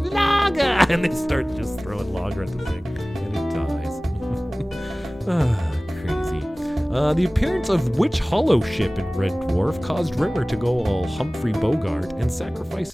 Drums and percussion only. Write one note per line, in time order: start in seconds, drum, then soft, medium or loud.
0.12 pandeiro soft
0.12 tamborim medium
0.12 shaker soft
0.26 pandeiro medium
0.42 pandeiro medium
0.42 tamborim medium
0.42 shaker medium
0.42 surdo soft
0.63 pandeiro medium
0.63 tamborim medium
0.63 shaker medium
0.63 surdo medium
0.81 pandeiro soft
0.81 tamborim medium
0.81 shaker soft
0.95 pandeiro medium
1.11 pandeiro medium
1.11 shaker medium
1.11 surdo soft
1.30 pandeiro medium
1.30 tamborim medium
1.30 shaker medium
1.30 surdo medium
1.48 pandeiro soft
1.48 shaker soft
1.63 pandeiro medium
1.63 shaker medium
1.78 pandeiro medium
1.78 tamborim medium
1.78 shaker medium
1.98 pandeiro medium
1.98 shaker medium
1.98 surdo medium
2.17 pandeiro soft
2.17 tamborim medium
2.17 shaker soft
2.17 surdo soft
2.31 pandeiro medium
2.31 tamborim medium
2.31 shaker medium
2.47 pandeiro medium
2.47 shaker medium
2.47 surdo soft
2.67 pandeiro medium
2.67 tamborim medium
2.67 shaker medium
2.67 surdo loud
2.85 pandeiro soft
2.85 tamborim medium
2.85 shaker soft
3.00 pandeiro medium
3.00 shaker medium
3.16 pandeiro medium
3.16 tamborim medium
3.16 shaker medium
3.16 surdo soft
3.36 pandeiro medium
3.36 tamborim medium
3.36 shaker medium
3.36 surdo medium
3.55 pandeiro soft
3.55 tamborim medium
3.55 shaker soft
3.69 pandeiro medium
3.69 shaker medium
3.85 pandeiro medium
3.85 shaker medium
3.85 surdo soft
4.04 pandeiro medium
4.04 tamborim medium
4.04 shaker medium
4.04 surdo medium
4.23 pandeiro soft
4.23 shaker soft
4.37 pandeiro medium
4.37 shaker medium
4.52 pandeiro medium
4.52 tamborim medium
4.52 shaker medium
4.73 pandeiro medium
4.73 shaker medium
4.73 surdo medium
4.90 pandeiro soft
4.90 tamborim medium
4.90 shaker soft
4.90 surdo soft
5.05 pandeiro medium
5.05 tamborim medium
5.05 shaker medium
5.21 pandeiro medium
5.21 shaker medium
5.21 surdo soft
5.41 pandeiro medium
5.41 tamborim medium
5.41 shaker medium
5.41 surdo loud
5.59 pandeiro soft
5.59 tamborim medium
5.59 shaker soft
5.73 pandeiro medium
5.73 shaker medium
5.89 pandeiro medium
5.89 tamborim medium
5.89 shaker medium
5.89 surdo soft
6.09 pandeiro medium
6.09 tamborim medium
6.09 shaker medium
6.09 surdo medium
6.27 pandeiro soft
6.27 tamborim medium
6.27 shaker soft
6.41 pandeiro medium
6.57 pandeiro medium
6.57 shaker medium
6.57 surdo soft
6.77 pandeiro medium
6.77 tamborim medium
6.77 shaker medium
6.77 surdo medium
6.95 pandeiro soft
6.95 shaker soft
7.10 pandeiro medium
7.10 shaker medium
7.25 pandeiro medium
7.25 tamborim medium
7.25 shaker medium
7.46 pandeiro medium
7.46 shaker medium
7.46 surdo medium
7.64 pandeiro soft
7.64 tamborim medium
7.64 shaker soft
7.64 surdo soft
7.78 pandeiro medium
7.78 tamborim medium
7.94 pandeiro medium
7.94 shaker medium
7.94 surdo soft
8.13 pandeiro medium
8.13 tamborim medium
8.13 shaker medium
8.13 surdo loud
8.32 pandeiro soft
8.32 tamborim medium
8.32 shaker soft
8.46 pandeiro medium
8.46 shaker medium
8.61 pandeiro medium
8.61 tamborim medium
8.61 shaker medium
8.61 surdo soft
8.81 pandeiro medium
8.81 tamborim medium
8.81 shaker medium
8.81 surdo medium
9.00 pandeiro soft
9.00 tamborim medium
9.00 shaker soft
9.13 pandeiro medium
9.13 shaker medium
9.29 pandeiro medium
9.29 shaker medium
9.29 surdo soft
9.49 pandeiro medium
9.49 tamborim medium
9.49 shaker medium
9.49 surdo medium
9.67 pandeiro soft
9.67 shaker soft
9.81 pandeiro medium
9.97 pandeiro medium
9.97 tamborim medium
9.97 shaker medium
10.17 pandeiro medium
10.17 shaker medium
10.17 surdo medium
10.36 pandeiro soft
10.36 tamborim medium
10.36 shaker soft
10.36 surdo soft
10.50 pandeiro medium
10.50 tamborim medium
10.50 shaker medium
10.66 pandeiro medium
10.66 shaker medium
10.66 surdo soft
10.85 pandeiro medium
10.85 tamborim medium
10.85 shaker medium
10.85 surdo loud
11.04 pandeiro soft
11.04 tamborim medium
11.04 shaker soft
11.19 pandeiro medium
11.19 surdo soft
11.34 pandeiro medium
11.34 tamborim medium
11.34 shaker medium
11.34 surdo soft
11.54 pandeiro medium
11.54 tamborim medium
11.54 shaker medium
11.54 surdo medium
11.72 pandeiro soft
11.72 tamborim medium
11.72 shaker soft
11.87 pandeiro medium
12.02 pandeiro medium
12.02 shaker medium
12.02 surdo soft
12.22 pandeiro medium
12.22 tamborim medium
12.22 shaker medium
12.22 surdo loud
12.41 pandeiro soft
12.41 shaker soft
12.56 pandeiro medium
12.56 shaker medium
12.71 pandeiro medium
12.71 tamborim medium
12.71 shaker medium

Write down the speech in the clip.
lager, and they start just throwing lager at the thing, and it dies. Ah, crazy. Uh, the appearance of which hollow ship in Red Dwarf caused Rimmer to go all Humphrey Bogart and sacrifice